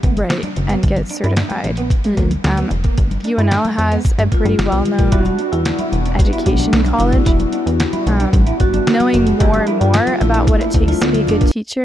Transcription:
0.03 analog synth bass G1, clean electric guitar B3, kick, closed hi-hat, muted conga
0.17 closed hi-hat, high conga
0.30 snare, closed hi-hat
0.43 clean electric guitar D4, closed hi-hat, high conga
0.56 analog synth bass F#1, muted clean electric guitar stroke, closed hi-hat, high conga, low conga
0.69 clean electric guitar B3, closed hi-hat
0.83 analog synth bass G1, kick, closed hi-hat, muted conga
0.96 muted clean electric guitar stroke, closed hi-hat, high conga
1.09 clean electric guitar D4, closed hi-hat, muted conga
1.24 analog synth bass G2, clean electric guitar E4, closed hi-hat
1.37 clean electric guitar D4, snare, closed hi-hat, muted conga
1.50 muted clean electric guitar stroke, closed hi-hat, high conga
1.64 analog synth bass A#1, closed hi-hat, low conga
1.77 clean electric guitar B3, closed hi-hat
1.90 muted clean electric guitar stroke, kick, closed hi-hat, muted conga
2.04 clean electric guitar A3, closed hi-hat
2.17 analog synth bass D2, clean electric guitar A#3, kick, closed hi-hat, muted conga
2.31 closed hi-hat, high conga
2.44 analog synth bass D2, snare, closed hi-hat, muted conga
2.57 clean electric guitar B3, closed hi-hat, high conga
2.71 analog synth bass F1, muted clean electric guitar stroke, closed hi-hat, muted conga, high conga, low conga
2.84 clean electric guitar A#3, kick, closed hi-hat
2.98 analog synth bass G1, kick, closed hi-hat
3.11 muted clean electric guitar stroke, closed hi-hat, high conga
3.24 clean electric guitar D4, closed hi-hat
3.38 analog synth bass G2, clean electric guitar E4, closed hi-hat
3.51 clean electric guitar D4, snare, closed hi-hat
3.65 muted clean electric guitar stroke, closed hi-hat, high conga
3.78 analog synth bass F2, closed hi-hat, muted conga, low conga
3.92 clean electric guitar B3, closed hi-hat
4.05 muted clean electric guitar stroke, kick, closed hi-hat
4.18 analog synth bass G2, clean electric guitar A3, closed hi-hat
4.32 clean electric guitar A#3, vibraphone F4, kick, closed hi-hat, muted conga
4.45 analog synth bass G2, closed hi-hat, high conga
4.59 analog synth bass G1, snare, closed hi-hat, muted conga
4.72 analog synth bass B1, clean electric guitar B3, closed hi-hat, high conga
4.85 muted clean electric guitar stroke, closed hi-hat, muted conga, high conga, low conga
4.99 analog synth bass A#1, clean electric guitar A#3, kick, closed hi-hat
5.11 analog synth bass E1, analog polysynth G3 B3 D4 F#4, clean electric guitar E4, vibraphone F#4, kick, closed hi-hat
5.25 muted clean electric guitar stroke, closed hi-hat, high conga
5.39 clean electric guitar D4, closed hi-hat
5.52 analog synth bass E2, vibraphone E4, closed hi-hat
5.65 snare, closed hi-hat, muted conga
5.79 clean electric guitar E4, closed hi-hat, high conga
5.92 analog synth bass E1, vibraphone B3, muted clean electric guitar stroke, closed hi-hat, low conga
6.06 clean electric guitar D4, closed hi-hat
6.19 kick, closed hi-hat, muted conga
6.33 clean electric guitar E4, closed hi-hat
6.46 analog synth bass B1, vibraphone D4, muted clean electric guitar stroke, kick, closed hi-hat
6.60 clean electric guitar D4, closed hi-hat, high conga
6.73 analog synth bass B1, clean electric guitar B3, snare, closed hi-hat, muted conga
6.86 closed hi-hat, high conga
6.98 analog synth bass F#1, vibraphone E4, muted clean electric guitar stroke, closed hi-hat, muted conga, low conga
7.12 clean electric guitar A3, kick, closed hi-hat
7.26 analog synth bass E1, clean electric guitar E4, kick, closed hi-hat
7.39 muted clean electric guitar stroke, closed hi-hat, high conga
7.53 clean electric guitar D4, closed hi-hat, muted conga
7.66 analog synth bass E2, closed hi-hat
7.80 snare, closed hi-hat
7.93 clean electric guitar E4, closed hi-hat, high conga
8.07 analog synth bass B1, muted clean electric guitar stroke, closed hi-hat, muted conga, low conga
8.20 clean electric guitar D4, closed hi-hat
8.33 analog synth bass A1, kick, closed hi-hat, muted conga
8.47 clean electric guitar E4, closed hi-hat
8.60 analog synth bass G1, vibraphone F#4, muted clean electric guitar stroke, kick, closed hi-hat, muted conga
8.73 clean electric guitar D4, closed hi-hat, high conga
8.87 clean electric guitar B3, snare, closed hi-hat
9.00 closed hi-hat, high conga
9.13 analog synth bass F#1, muted clean electric guitar stroke, closed hi-hat, muted conga, low conga
9.27 clean electric guitar A3, closed hi-hat
9.40 analog synth bass G1, analog polysynth A3 A#3 D4 E4, vibraphone G4, clean electric guitar G4, kick, closed hi-hat, muted conga
9.48 analog polysynth F3
9.54 muted clean electric guitar stroke, closed hi-hat, high conga
9.67 clean electric guitar E4, closed hi-hat
9.81 analog synth bass G2, vibraphone F4, closed hi-hat
9.94 snare, closed hi-hat, muted conga
10.07 clean electric guitar F4, closed hi-hat, high conga
10.21 analog synth bass A#1, vibraphone E4, muted clean electric guitar stroke, closed hi-hat, muted conga, low conga
10.34 clean electric guitar D4, closed hi-hat
10.47 kick, closed hi-hat, muted conga
10.61 clean electric guitar E4, closed hi-hat
10.74 analog synth bass D2, muted clean electric guitar stroke, kick, closed hi-hat, muted conga
10.88 clean electric guitar D4, vibraphone F4, closed hi-hat, high conga
11.01 analog synth bass D2, clean electric guitar B3, snare, closed hi-hat, muted conga
11.14 closed hi-hat, high conga
11.27 analog synth bass F1, vibraphone D4, muted clean electric guitar stroke, closed hi-hat, muted conga, low conga
11.41 clean electric guitar A#3, kick, closed hi-hat

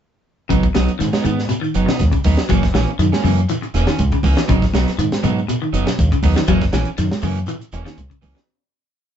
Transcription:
0.49 fingered electric bass G#1, clean electric guitar C#3 F#3 B3 D#4, kick, closed hi-hat, high conga, shekere
0.63 kick, shekere
0.74 fingered electric bass B1, clean electric guitar B2 F#3 B3 D#4, snare, closed hi-hat, high conga, shekere
0.88 muted fingered electric bass stroke, closed hi-hat, shekere
0.99 fingered electric bass G#2, clean electric guitar D#3, snare, closed hi-hat, high conga, shekere
1.13 clean electric guitar B3 D#4, snare, closed hi-hat, high conga, shekere
1.24 fingered electric bass G#2, clean electric guitar D#3 B3, muted clean electric guitar stroke, closed hi-hat, low conga, shekere
1.39 snare, shekere
1.49 clean electric guitar B2, closed hi-hat, high conga, shekere
1.61 clean electric guitar D#3, shekere
1.74 fingered electric bass F#1, clean electric guitar F#3 B3 D#4, closed hi-hat, shekere
1.86 clean electric guitar B2 B3 D#4, snare, closed hi-hat, low conga, shekere
1.99 fingered electric bass D#2, kick, snare, closed hi-hat, high conga, shekere
2.12 clean electric guitar C#3, kick, closed hi-hat
2.16 shekere
2.24 fingered electric bass D#2, clean electric guitar F#3 B3 D#4, kick, open hi-hat, high conga, low conga, shekere
2.37 snare, closed hi-hat, shekere
2.49 fingered electric bass F#1, clean electric guitar E3 F#3 A#3 C#4, kick, closed hi-hat, shekere
2.63 kick, snare, closed hi-hat, shekere
2.74 fingered electric bass A#1, clean electric guitar E3 A#3 C#4, snare, closed hi-hat, high conga, shekere
2.88 closed hi-hat, shekere
2.99 fingered electric bass F#2, clean electric guitar D#3, closed hi-hat, high conga, shekere
3.12 clean electric guitar A#3 C#4, snare, high conga, shekere
3.24 fingered electric bass F#2, clean electric guitar C#3 E3 A#3 C#4, open hi-hat, high conga, low conga, shekere
3.38 closed hi-hat, shekere
3.49 clean electric guitar E3, closed hi-hat, high conga, shekere
3.62 muted clean electric guitar stroke, closed hi-hat, shekere
3.74 fingered electric bass E1, clean electric guitar E3 A#3 C#4, snare, closed hi-hat, shekere
3.87 clean electric guitar D#3 C#4, snare, closed hi-hat, shekere
3.99 fingered electric bass C#2, kick, closed hi-hat, high conga, shekere
4.12 clean electric guitar C#3, kick, closed hi-hat, shekere
4.23 fingered electric bass C#2, clean electric guitar E3 A#3 C#4, kick, open hi-hat, high conga, low conga, shekere
4.37 clean electric guitar E3, snare, closed hi-hat
4.48 fingered electric bass G#1, clean electric guitar C#3 F#3 D#4, muted clean electric guitar stroke, kick, closed hi-hat, high conga, shekere
4.62 kick, snare, shekere
4.73 fingered electric bass B1, clean electric guitar B2 F#3 B3 D#4, snare, closed hi-hat, high conga, shekere
4.88 snare, closed hi-hat, shekere
4.98 fingered electric bass G#2, clean electric guitar D#3, closed hi-hat, shekere
5.12 snare, closed hi-hat, high conga, shekere
5.23 fingered electric bass G#2, clean electric guitar B2 F#3 B3 D#4, closed hi-hat, low conga, shekere
5.38 shekere
5.48 clean electric guitar B2, closed hi-hat, high conga, shekere
5.62 clean electric guitar D#3, shekere
5.73 fingered electric bass F#1, clean electric guitar F#3 B3 D#4, closed hi-hat, shekere
5.87 clean electric guitar B2, snare, closed hi-hat, shekere
5.98 fingered electric bass D#2, kick, closed hi-hat, high conga, shekere
6.12 clean electric guitar C#3, kick, closed hi-hat, shekere
6.23 fingered electric bass D#2, clean electric guitar F#3 B3 D#4, kick, open hi-hat, high conga, low conga, shekere
6.36 clean electric guitar D#3, snare, closed hi-hat, shekere
6.48 fingered electric bass F#1, clean electric guitar E3 F#3 A#3 C#4, kick, closed hi-hat, shekere
6.61 kick, snare, closed hi-hat, shekere
6.72 fingered electric bass A#1, clean electric guitar E3 C#4, muted clean electric guitar stroke, snare, closed hi-hat, high conga, shekere
6.85 muted fingered electric bass stroke, closed hi-hat, shekere
6.98 fingered electric bass F#2, clean electric guitar D#3, snare, closed hi-hat, high conga, shekere
7.11 snare, high conga, shekere
7.22 fingered electric bass F#2, clean electric guitar C#3 E3 A#3 C#4, open hi-hat, low conga, shekere
7.35 closed hi-hat, shekere
7.46 clean electric guitar E3, closed hi-hat, high conga, shekere
7.61 closed hi-hat, shekere
7.72 fingered electric bass E1, clean electric guitar E3 A#3 C#4, closed hi-hat, shekere
7.84 clean electric guitar D#3 A#3 C#4, snare, closed hi-hat, shekere
7.98 fingered electric bass C#2, kick, closed hi-hat, high conga, shekere
8.10 clean electric guitar C#3, kick, closed hi-hat, shekere
8.22 fingered electric bass C#2, clean electric guitar E3 A#3 C#4, kick, open hi-hat, high conga, low conga, shekere
8.35 clean electric guitar E3, snare, shekere

